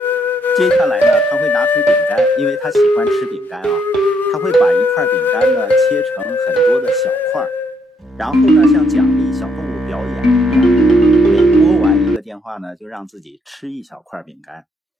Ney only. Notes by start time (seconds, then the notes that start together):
Already playing: B4
0.42 B4
0.71 D5
0.75 C5
1.00 D5
1.14 D#5
1.18 D5
2.11 D5
2.16 C5
2.61 B4
2.75 G#4
3.64 G#4
3.93 G4
4.36 G#4
4.52 B4
5.68 C5
6.19 D5
6.25 D5
6.29 C5
6.55 B4
6.84 C5